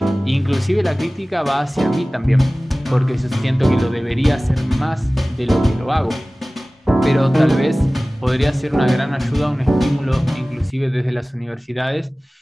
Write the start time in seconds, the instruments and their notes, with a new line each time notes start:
Already playing: upright bass G2
0.06 brush sweep, snare
0.53 snare
0.84 snare
0.99 brush sweep, snare
1.46 snare
1.76 grand piano F#3 A3 C4 D4 E4, snare
1.92 brush sweep, snare
2.24 upright bass C3
2.39 upright bass E3, snare
2.70 upright bass D3, snare
2.85 upright bass C3, brush sweep, snare
3.17 upright bass B2
3.31 upright bass A2, snare
3.63 upright bass G2, grand piano F#3 A3 C4 D4 E4, snare
3.78 upright bass F#2, brush sweep, snare
4.10 upright bass A2
4.24 upright bass B2, snare
4.56 upright bass G#2, snare
4.71 upright bass A2, brush sweep, snare
5.02 upright bass C2
5.17 upright bass E2, snare
5.48 upright bass A2, grand piano F#3 A3 C4 D4 E4, snare
5.63 upright bass B2, brush sweep, snare
5.95 upright bass F#2
6.10 snare
6.41 snare
6.56 brush sweep, snare
6.87 upright bass B2, grand piano F#3 A3 C4 D4 E4
7.02 upright bass C3, snare
7.34 upright bass D#3, snare
7.49 upright bass E3, grand piano G3 A3 B3 C#4 E4, brush sweep, snare
7.80 upright bass C#3
7.95 upright bass A2, snare
8.26 upright bass B2, snare
8.41 upright bass C#3, brush sweep, snare
8.73 upright bass D3, grand piano G3 A3 B3 C#4 F#4
8.88 upright bass B2, snare
9.20 upright bass A#2, snare
9.34 upright bass A2, brush sweep, snare
9.66 upright bass B2, grand piano F#3 A3 B3 C#4 D4
9.80 upright bass C#3, snare
10.12 upright bass E3, snare
10.27 upright bass D3, brush sweep, snare
10.60 upright bass F#2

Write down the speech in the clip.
Inclusive la crítica va hacia mí también, porque yo siento que lo debería hacer más de lo que lo hago pero tal vez podría ser una gran ayuda, un estímulo, inclusive desde las universidades,